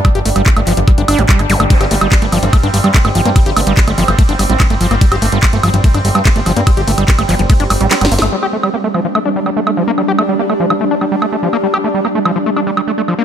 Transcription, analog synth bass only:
\new Staff \with { instrumentName = "Analog synth bass" } { \clef bass \time 4/4 \key c \dorian \tempo 4 = 145 r16 g,,16 g,,16 g,,16 r16 g,,16 g,,16 g,,16 r16 g,,16 g,,16 a,,16 r16 g,,16 g,,16 g,,16 | r16 g,,16 g,,16 g,,16 r16 g,,16 g,,16 g,,16 r16 g,,16 g,,16 g,16 r16 g,,16 g,,16 g,16 | r16 g,,16 g,,16 g,,16 r16 g,,16 g,,16 g,,16 r16 g,,16 g,,16 a,,16 r16 g,,16 g,,16 g,,16 | r16 g,,16 g,,16 g,,16 r16 g,,16 g,,16 g,,16 r16 g,,16 g,,16 g,16 r16 g,,16 g,,16 g,16 |
r16 g,,16 g,,16 g,,16 r16 g,,16 g,,16 g,,16 r16 g,,16 g,,16 a,,16 r16 g,,16 g,,16 g,,16 | r1 | r1 | r1 | }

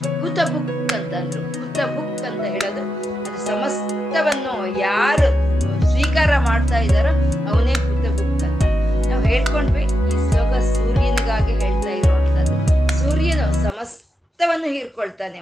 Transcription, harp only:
\new Staff \with { instrumentName = "Harp" } { \time 4/4 \key cis \minor \tempo 4 = 140 <e' cis''>8 dis'8 e'8 cis''4 e'8 cis''8 dis'8 | fis'2 gis'4. gis'8 | gis''8 fis'8 gis'8 gis''4 gis'8 gis''8 fis'8 | dis'2 e'4. e'8 |
cis''8 dis'8 e'8 cis''4 e'8 cis''8 dis'8 | fis'2 gis'4. gis'8 | gis''8 fis'8 gis'8 gis''4 gis'8 gis''8 fis'8 | dis'2 e'4. e'8 | }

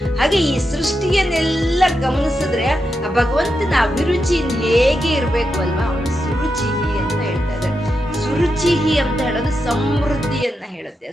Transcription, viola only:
\new Staff \with { instrumentName = "Viola" } { \time 4/4 \key dis \phrygian \tempo 4 = 115 r1 | cis''4. r8 ais'4 gis'4 | fis'4 dis'2 cis'8 dis'8 | b'4. gis'8 dis'2~ |
dis'2. cis'8 dis'8 | }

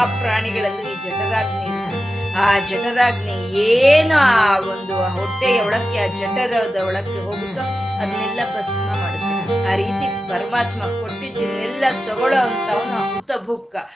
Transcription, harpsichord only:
\new Staff \with { instrumentName = "Harpsichord" } { \time 7/8 \key g \minor \tempo 4 = 111 c'4 g'8 c'8 g'8 c'8 g'8 | bes4 g'8 bes8 f'8 bes8 f'8 | c'4 g'8 bes8 g'8 c'8 g'8 | bes4 g'8 bes8 f'8 bes8 f'8 |
c'4 g'8 c'8 g'8 c'8 g'8 | bes4 g'8 bes8 f'8 bes8 f'8 | bes4 f'8 bes8 g'8 bes8 g'8 | }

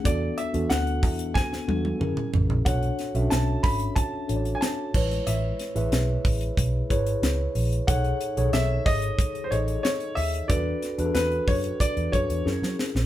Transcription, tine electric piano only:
\new Staff \with { instrumentName = "Tine electric piano" } { \time 4/4 \key a \major \tempo 4 = 92 <b d' fis' a'>8 r16 <b d' fis' a'>4~ <b d' fis' a'>16 r8 <b d' fis' a'>8 <cis' e' gis' ais'>8. r16 | <d' fis' a' cis''>8 r16 <cis' d' fis' a' e''>4~ <cis' d' fis' a' e''>16 r8 <d' fis' a' cis'' d''>4 <gis e' b' cis''>8~ | <gis e' b' cis''>8 r16 <e' gis' b' e''>4~ <e' gis' b' e''>16 r8 <e' gis' b' cis''>4~ <e' gis' b' cis''>16 r16 | <dis' gis' a' cis''>8 r16 <dis gis' a' cis''>4~ <dis gis' a' cis''>16 r8 <dis' gis' a' dis''>4~ <dis' gis' a' dis''>16 r16 |
<d' fis' a' b'>8 r16 <d' fis' gis' a' b'>4~ <d' fis' gis' a' b'>16 r8 <d' fis' a' cis''>8 <cis' e' gis' ais'>8. r16 | }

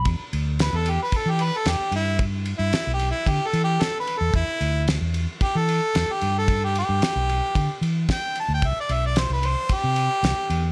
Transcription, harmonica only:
\new Staff \with { instrumentName = "Harmonica" } { \time 4/4 \key e \minor \tempo 4 = 112 r4 b'16 a'16 g'16 b'16 a'16 g'16 b'16 a'16 g'8 e'8 | \tuplet 3/2 { r4 e'8~ e'8 g'8 e'8 g'8 a'8 g'8 a'8 b'8 a'8 } | e'4 r4 g'16 a'4 g'8 a'16~ | a'16 g'16 g'2 r8 g''8 a''16 g''16 |
e''16 d''16 e''16 d''16 c''16 b'16 c''8 g'2 | }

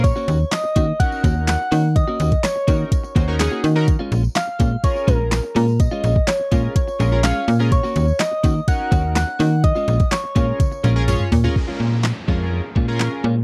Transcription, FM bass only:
\new Staff \with { instrumentName = "FM bass" } { \clef bass \time 4/4 \key bes \minor \tempo 4 = 125 bes,8 ees,8 r8 ees8 r8 ees,4 ees8~ | ees8 ees,8 r8 ees8 r8 ees,4 ees8~ | ees8 bes,,8 r8 bes,8 r8 bes,,4 bes,8~ | bes,8 bes,,8 r8 bes,8 r8 bes,,4 bes,8~ |
bes,8 ees,8 r8 ees8 r8 ees,4 ees8~ | ees8 bes,,8 r8 bes,8 r8 bes,,4 bes,8 | r8 bes,4 f,4 bes,4 bes,8 | }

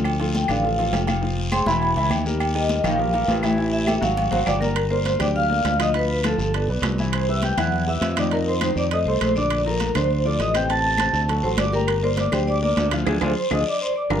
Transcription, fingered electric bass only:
\new Staff \with { instrumentName = "Fingered electric bass" } { \clef bass \time 4/4 \key g \minor \tempo 4 = 202 d,4. a,,4. f,,4~ | f,,4. e,,4 cis,8 ees,4~ | ees,4. bes,,4. a,,4~ | a,,4. aes,,4 aes,,8 g,,4~ |
g,,4. d,4. d,4~ | d,4. g,,4 b,,8 c,4~ | c,4. e,4. f,4~ | f,4. f,4 c,8 bes,,4~ |
bes,,4. d,4. a,,4~ | a,,4. d,4 a,,8 g,,4~ | g,,4. d,4. d,4 | d,8 d,8 r8 d,8 r4. g,,8 | }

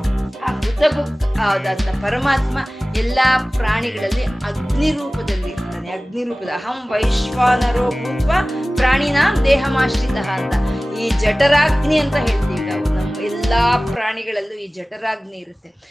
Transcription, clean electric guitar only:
\new Staff \with { instrumentName = "Clean electric guitar" } { \time 4/4 \key c \minor \tempo 4 = 103 <bes ees' g' c''>16 r16 <bes ees' g' c''>16 <bes ees' g' c''>16 r16 <bes ees' g' d''>16 <bes ees' g' d''>16 r16 <bes ees' g' c''>16 r8 <bes ees' g' d''>16 <bes ees' g' d''>16 r8 <bes ees' g' c''>16 | <c' ees' g' c''>16 r16 <c' ees' g' c''>16 <c' ees' g' c''>16 r16 <c' ees' g' d''>16 <c' ees' g' d''>16 r16 <c' ees' g' c''>16 r8 <c' ees' g' d''>16 <c' ees' g' d''>16 r8 <c' ees' g' c''>16 | <g d' f' b'>16 r16 <g d' f' b'>16 <g d' f' b'>16 r16 <g d' f' d''>16 <g d' f' d''>16 r16 <bes ees' g' c''>16 r8 <bes ees' g' d''>16 <bes ees' g' d''>16 r8 <bes ees' g' c''>16 | <bes ees' g' c''>16 r8 <bes ees' g' d''>16 r16 <bes ees' g' c''>16 r8. <bes ees' g' c''>16 <bes ees' g' c''>16 r16 <bes ees' g' c''>16 r8 <bes ees' g' d''>16 |
<bes ees' g' c''>16 r8 <bes ees' g' d''>16 r16 <bes ees' g' c''>16 r8. <bes ees' g' c''>16 <bes ees' g' c''>16 r8. <bes ees' g' c''>16 <bes ees' g' d''>16 | <aes ees' g' c''>16 r8 <aes ees' g' d''>16 r16 <aes ees' g' c''>16 r8. <aes ees' g' c''>16 <aes ees' g' c''>16 r16 <aes ees' g' c''>16 r8 <aes ees' g' d''>16 | }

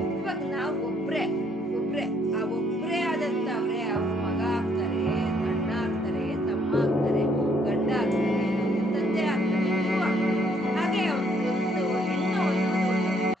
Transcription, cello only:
\new Staff \with { instrumentName = "Cello" } { \clef bass \time 4/4 \key fis \phrygian \tempo 4 = 54 fis4 fis4 b4. a8 | a2 r4 g4 | fis4. g8 fis2 | }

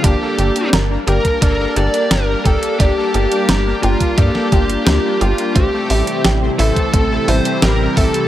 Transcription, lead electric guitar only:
\new Staff \with { instrumentName = "Lead electric guitar" } { \time 4/4 \key g \dorian \tempo 4 = 87 g'4 r8 bes'8 bes'8 d''8 bes'8 a'8 | g'4. f'8 g'4 g'8 f'8 | g'4 r8 a'8 a'8 c''8 bes'8 a'8 | }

